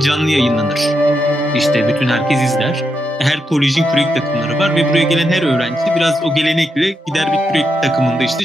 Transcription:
0.00 0.40 G2 medium
0.00 0.40 G4 medium
0.00 3.08 G4 medium
0.00 2.82 A4 soft
0.38 2.93 D3 medium
0.38 2.10 D3 medium
0.38 2.12 D5 loud
0.38 1.66 D5 loud
0.38 0.47 D5 medium
0.47 0.55 D5 medium
0.55 0.63 D5 medium
0.61 2.31 A3 soft
0.61 0.71 D5 medium
0.71 0.78 D5 medium
0.78 0.84 D5 medium
0.83 2.52 D4 soft
0.83 0.93 D5 medium
0.93 1.01 D5 medium
1.01 2.72 E4 soft
1.01 1.10 D5 medium
1.10 1.16 D5 soft
1.17 1.26 D5 medium
1.26 2.94 A4 soft
1.26 1.31 D5 soft
1.32 1.38 D5 medium
1.38 1.45 D5 soft
1.45 1.51 D5 medium
1.51 1.58 D5 medium
1.58 1.65 D5 medium
1.65 2.07 C5 medium
1.65 1.72 D5 medium
1.72 1.79 D5 medium
1.80 1.90 D5 medium
1.90 2.93 D5 medium
2.08 3.34 C3 medium
2.08 3.76 C3 medium
2.08 3.30 C5 medium
2.08 2.17 C5 medium
2.08 2.93 C5 medium
2.18 2.24 C5 medium
2.24 2.31 C5 medium
2.31 2.38 C5 medium
2.38 2.45 C5 medium
2.46 2.54 C5 soft
2.54 2.61 C5 medium
2.62 2.69 C5 soft
2.69 2.75 C5 medium
2.75 5.01 C5 medium
2.93 4.17 D5 medium
2.93 3.32 D5 medium
3.74 6.27 E3 medium
3.74 4.19 E3 medium
3.74 5.42 E5 medium
3.74 4.20 E5 loud
3.74 4.10 E5 loud
4.10 4.21 E5 medium
4.17 5.44 D3 loud
4.17 4.81 D5 medium
4.17 4.94 D5 loud
4.81 7.27 D5 medium
4.81 5.04 D5 medium
4.94 5.04 D5 medium
5.02 7.66 C5 medium
5.02 5.45 C5 medium
5.02 5.47 C5 medium
5.42 6.70 E3 medium
5.42 7.56 E5 medium
5.42 6.28 E5 loud
5.42 6.72 E5 loud
6.28 6.68 E5 medium
7.05 7.14 A5 medium
7.05 7.15 A5 medium
7.11 8.40 G3 medium
7.11 7.57 G3 medium
7.11 7.55 G5 loud
7.11 7.58 G5 loud
7.11 7.48 G5 medium
7.49 8.40 G5 medium
7.54 8.40 E3 medium
7.54 8.39 E5 loud
7.54 8.20 E5 medium
7.54 8.19 E5 medium
8.20 8.40 E5 medium
8.20 8.26 E5 medium
8.26 8.34 E5 medium
8.34 8.40 E5 medium

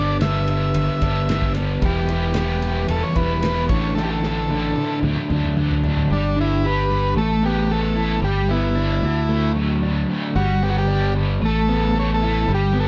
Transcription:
0.00 0.71 G1 loud
0.00 0.20 G2 medium
0.00 0.20 D3 medium
0.00 0.21 G3 medium
0.00 0.22 B3 medium
0.00 0.22 D4 medium
0.00 0.18 D5 loud
0.21 1.29 G2 medium
0.21 1.27 D3 medium
0.21 1.02 G3 medium
0.21 1.02 B3 medium
0.21 1.01 D4 medium
0.21 0.49 E5 loud
0.21 snare loud
0.21 ride medium
0.48 1.53 E5 medium
0.48 ride medium
0.74 0.88 G1 medium
0.74 ride medium
1.02 1.78 G1 medium
1.02 1.28 G3 medium
1.02 1.29 B3 medium
1.02 1.29 D4 medium
1.02 kick medium
1.02 ride medium
1.29 1.81 D3 medium
1.29 1.56 G3 medium
1.29 1.55 B3 medium
1.29 1.54 D4 medium
1.29 snare loud
1.29 ride medium
1.42 kick medium
1.55 1.82 G3 medium
1.55 1.81 B3 medium
1.55 1.81 D4 medium
1.55 snare soft
1.55 ride medium
1.81 2.85 E1 loud
1.81 2.34 E3 medium
1.81 2.10 G3 medium
1.81 2.09 B3 medium
1.81 2.09 E4 medium
1.81 2.87 G4 medium
1.81 kick loud
1.81 ride medium
2.09 2.35 G3 medium
2.09 2.35 B3 medium
2.09 2.37 E4 medium
2.09 ride medium
2.34 3.41 E3 medium
2.34 3.17 G3 medium
2.34 3.16 B3 medium
2.34 3.15 E4 loud
2.34 snare loud
2.34 ride medium
2.62 ride medium
2.88 3.02 E1 medium
2.88 3.04 A4 medium
2.88 ride medium
3.03 3.17 C#5 loud
3.16 3.67 E1 medium
3.16 3.42 G3 medium
3.16 3.43 B3 medium
3.16 3.44 E4 medium
3.16 3.66 B4 medium
3.16 kick medium
3.16 ride medium
3.42 3.68 E3 medium
3.42 3.69 G3 medium
3.42 3.69 B3 medium
3.42 3.69 E4 medium
3.42 snare loud
3.42 ride medium
3.69 4.72 A1 medium
3.69 3.96 A2 medium
3.69 3.96 D3 medium
3.69 3.97 E3 medium
3.69 3.97 A3 medium
3.69 3.97 D4 medium
3.69 3.94 C#5 medium
3.69 kick loud
3.69 ride medium
3.95 4.48 A2 medium
3.95 4.49 D3 medium
3.95 4.25 E3 medium
3.95 4.24 A3 medium
3.95 4.22 D4 medium
3.95 4.02 A4 medium
3.95 snare medium
4.03 4.10 G4 medium
4.10 4.99 A4 medium
4.23 4.49 E3 medium
4.23 4.50 A3 medium
4.23 4.50 D4 medium
4.23 snare medium
4.49 5.02 A2 medium
4.49 5.02 D3 medium
4.49 5.02 E3 medium
4.49 5.02 A3 medium
4.49 5.02 D4 loud
4.49 high tom medium
4.76 high tom medium
5.03 5.16 D2 medium
5.03 5.55 D3 medium
5.03 5.31 F#3 medium
5.03 5.29 A3 loud
5.03 5.28 D4 loud
5.03 mid tom medium
5.16 mid tom medium
5.29 6.06 D2 medium
5.29 5.56 F#3 medium
5.29 5.57 A3 medium
5.29 5.58 D4 medium
5.29 mid tom medium
5.44 mid tom medium
5.57 6.09 D3 medium
5.57 5.85 F#3 medium
5.57 5.83 A3 medium
5.57 5.83 D4 medium
5.57 mid tom medium
5.71 floor tom medium
5.84 6.10 F#3 medium
5.84 6.09 A3 medium
5.84 6.09 D4 medium
5.84 floor tom medium
5.97 floor tom medium
6.10 7.13 G1 medium
6.10 6.89 G3 medium
6.10 6.39 D4 medium
6.36 7.17 D4 medium
6.41 6.66 E4 medium
6.65 7.17 G4 medium
6.65 7.15 B4 loud
6.90 7.16 G3 medium
7.16 8.19 A1 medium
7.16 8.21 A3 medium
7.16 7.45 A4 loud
7.43 8.23 B3 medium
7.43 7.72 G4 medium
7.70 8.23 A4 medium
7.70 8.20 A4 medium
7.95 8.23 E4 medium
8.22 8.98 G1 loud
8.22 9.02 G3 medium
8.22 8.51 G4 medium
8.49 9.03 B3 medium
8.49 9.53 E4 medium
8.75 9.02 D4 medium
9.02 10.05 D2 medium
9.02 10.36 D3 medium
9.29 10.09 A3 medium
9.56 10.36 F#3 medium
9.83 10.36 D4 medium
10.10 10.36 A3 medium
10.36 11.38 G1 loud
10.36 11.14 G3 medium
10.36 10.63 F#4 medium
10.62 11.42 B3 medium
10.62 10.69 G4 loud
10.70 10.77 F#4 medium
10.78 11.14 G4 loud
10.88 11.42 D4 medium
11.15 11.41 G3 medium
11.42 12.44 A1 medium
11.42 12.47 A3 medium
11.42 11.98 A4 medium
11.69 12.48 B3 medium
11.95 12.48 A4 medium
11.99 12.11 C#5 loud
12.14 12.52 A4 medium
12.22 12.48 E4 medium
12.48 12.88 G1 loud
12.48 12.88 G3 medium
12.54 12.79 G4 medium
12.74 12.88 B3 medium
12.80 12.88 A4 medium

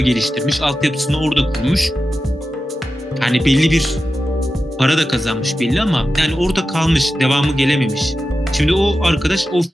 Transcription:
0.00 2.21 D4 medium
0.00 2.21 A4 medium
0.00 4.51 D5 medium
0.10 0.37 A4 medium
0.10 shaker soft
0.23 darbuka tek medium
0.39 0.51 D4 medium
0.39 shaker medium
0.51 finger snap medium
0.51 kick loud
0.51 shaker medium
0.68 0.79 C5 medium
0.68 shaker soft
0.81 0.90 A4 medium
0.81 darbuka ka soft
0.81 darbuka dum medium
0.97 shaker medium
1.09 1.37 C4 medium
1.09 kick loud
1.09 shaker medium
1.26 shaker soft
1.38 1.60 A1 loud
1.38 1.66 C5 medium
1.38 darbuka tek medium
1.55 finger snap medium
1.55 shaker medium
1.67 1.89 D2 medium
1.67 1.82 A4 loud
1.67 kick loud
1.67 shaker medium
1.83 2.11 A4 medium
1.83 darbuka ka soft
1.83 shaker soft
1.95 2.18 A1 medium
1.95 darbuka tek medium
2.12 2.24 D4 medium
2.12 darbuka ka soft
2.12 shaker medium
2.24 2.36 C2 loud
2.24 4.54 C4 medium
2.24 4.54 G4 medium
2.24 kick loud
2.24 shaker medium
2.41 2.52 C5 medium
2.41 shaker soft
2.53 2.63 A#4 medium
2.53 darbuka tek medium
2.70 darbuka tek soft
2.70 shaker medium
2.82 3.10 C4 medium
2.82 finger snap medium
2.82 kick loud
2.82 shaker medium
2.99 shaker soft
3.11 3.39 C5 medium
3.11 darbuka ka soft
3.11 darbuka dum medium
3.28 shaker medium
3.40 3.55 A#4 loud
3.40 kick loud
3.40 shaker medium
3.56 3.83 A#4 medium
3.56 darbuka ka medium
3.56 darbuka tek medium
3.56 shaker soft
3.68 3.98 G1 medium
3.68 darbuka ka soft
3.85 3.97 D#4 medium
3.85 finger snap medium
3.85 shaker medium
3.97 4.50 C2 medium
3.97 kick loud
3.97 shaker medium
4.14 4.25 C5 medium
4.14 shaker soft
4.27 4.36 A#4 medium
4.43 shaker medium
4.55 4.67 G1 loud
4.55 6.84 G3 medium
4.55 4.83 D4 medium
4.55 9.60 D4 medium
4.55 9.60 A5 medium
4.55 kick loud
4.55 shaker medium
4.72 shaker soft
4.84 5.12 D5 medium
4.84 darbuka tek medium
5.00 shaker medium
5.12 5.28 A#4 loud
5.12 finger snap medium
5.12 kick loud
5.12 shaker medium
5.29 5.57 A#4 medium
5.29 shaker soft
5.42 darbuka ka soft
5.42 darbuka dum medium
5.58 5.71 G4 medium
5.58 shaker medium
5.70 kick loud
5.70 shaker soft
5.86 5.99 D5 medium
5.86 shaker soft
5.99 6.21 D1 loud
5.99 6.15 D4 medium
5.99 darbuka tek medium
5.99 darbuka dum medium
6.15 finger snap medium
6.15 shaker medium
6.28 6.44 G4 medium
6.28 kick loud
6.28 shaker medium
6.44 6.54 D1 loud
6.44 darbuka ka soft
6.44 shaker soft
6.57 6.67 G5 medium
6.57 darbuka tek medium
6.73 darbuka ka soft
6.73 shaker medium
6.85 6.98 D2 medium
6.85 7.02 A4 medium
6.85 9.15 D5 medium
6.85 kick medium
6.85 shaker medium
7.02 7.30 A4 medium
7.02 shaker soft
7.15 darbuka tek medium
7.31 7.43 D4 medium
7.31 darbuka tek soft
7.31 shaker medium
7.43 finger snap medium
7.43 kick loud
7.43 shaker medium
7.60 7.72 C5 medium
7.60 shaker soft
7.73 7.82 A4 medium
7.73 darbuka ka soft
7.73 darbuka dum medium
7.89 shaker medium
8.01 8.30 C4 medium
8.01 kick loud
8.01 shaker medium
8.18 darbuka ka medium
8.18 darbuka tek medium
8.18 shaker soft
8.30 8.60 A1 medium
8.30 8.58 C5 medium
8.30 darbuka ka soft
8.47 finger snap medium
8.47 shaker medium
8.59 9.11 D2 medium
8.59 8.75 A4 medium
8.59 kick loud
8.59 shaker medium
8.76 9.03 A4 medium
8.76 shaker soft
9.05 9.17 D4 medium
9.05 shaker medium
9.17 9.29 D2 loud
9.17 kick medium
9.17 shaker soft
9.34 9.45 C5 medium
9.34 shaker soft
9.46 9.55 A4 medium
9.46 darbuka tek medium

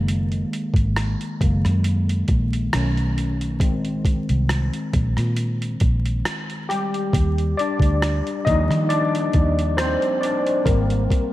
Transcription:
0.00 0.43 F#1 medium
0.00 0.24 D#3 soft
0.00 0.25 G#3 soft
0.00 0.25 A#3 soft
0.08 closed hi-hat medium
0.32 closed hi-hat soft
0.53 closed hi-hat medium
0.74 1.14 G#1 medium
0.74 kick medium
0.74 closed hi-hat soft
0.96 cross-stick medium
0.96 closed hi-hat medium
1.21 closed hi-hat soft
1.41 1.62 F#1 medium
1.41 1.81 D#3 soft
1.41 1.81 G#3 soft
1.41 1.81 A#3 soft
1.41 kick medium
1.41 closed hi-hat medium
1.65 2.22 F#2 medium
1.65 cross-stick soft
1.65 closed hi-hat soft
1.84 closed hi-hat medium
2.09 closed hi-hat soft
2.28 2.68 A#1 medium
2.28 kick medium
2.28 closed hi-hat medium
2.53 closed hi-hat soft
2.73 3.61 B1 medium
2.73 3.57 D#3 soft
2.73 3.57 A3 soft
2.73 3.57 C#4 medium
2.73 cross-stick loud
2.73 closed hi-hat medium
2.97 closed hi-hat soft
3.18 closed hi-hat medium
3.41 closed hi-hat soft
3.60 4.00 A#1 medium
3.60 4.21 D#3 soft
3.60 4.21 G#3 soft
3.60 4.21 C4 medium
3.60 kick loud
3.60 closed hi-hat medium
3.85 closed hi-hat soft
4.05 kick medium
4.05 closed hi-hat medium
4.29 4.69 C2 medium
4.29 closed hi-hat soft
4.49 cross-stick medium
4.49 closed hi-hat medium
4.73 closed hi-hat soft
4.93 5.15 A#1 medium
4.93 kick medium
4.93 closed hi-hat medium
5.17 5.75 A#2 medium
5.17 cross-stick soft
5.17 closed hi-hat soft
5.37 closed hi-hat medium
5.62 closed hi-hat soft
5.80 6.21 A#1 medium
5.80 kick medium
5.80 closed hi-hat medium
6.06 closed hi-hat soft
6.25 cross-stick loud
6.25 closed hi-hat medium
6.50 closed hi-hat soft
6.69 7.55 G3 medium
6.69 7.60 G4 medium
6.69 cross-stick soft
6.69 closed hi-hat medium
6.94 closed hi-hat soft
7.13 7.53 D#2 medium
7.13 kick loud
7.13 closed hi-hat medium
7.38 closed hi-hat soft
7.57 8.43 D4 medium
7.57 8.42 D5 medium
7.57 closed hi-hat medium
7.80 8.20 D2 medium
7.80 kick medium
7.80 closed hi-hat soft
8.02 cross-stick medium
8.02 closed hi-hat medium
8.27 closed hi-hat soft
8.45 8.68 D#2 medium
8.45 10.63 F3 soft
8.45 10.63 G3 soft
8.45 10.64 A#3 medium
8.45 8.86 D#5 medium
8.45 kick medium
8.45 closed hi-hat medium
8.49 8.89 D#4 medium
8.70 9.28 D#3 medium
8.70 cross-stick soft
8.70 closed hi-hat soft
8.89 9.75 D4 medium
8.89 9.80 D5 medium
8.89 closed hi-hat medium
9.15 closed hi-hat soft
9.33 9.95 D#2 medium
9.33 kick medium
9.33 closed hi-hat medium
9.59 closed hi-hat soft
9.77 10.23 C5 medium
9.77 cross-stick loud
9.77 closed hi-hat medium
9.82 10.21 C4 medium
10.02 closed hi-hat soft
10.21 10.62 D5 medium
10.21 closed hi-hat medium
10.25 10.65 D4 medium
10.46 closed hi-hat soft
10.65 11.06 G#1 medium
10.65 11.27 G3 soft
10.65 11.32 A#3 medium
10.65 11.32 A#4 medium
10.65 kick loud
10.65 closed hi-hat medium
10.69 11.28 C4 medium
10.90 closed hi-hat soft
11.11 kick medium
11.11 closed hi-hat medium

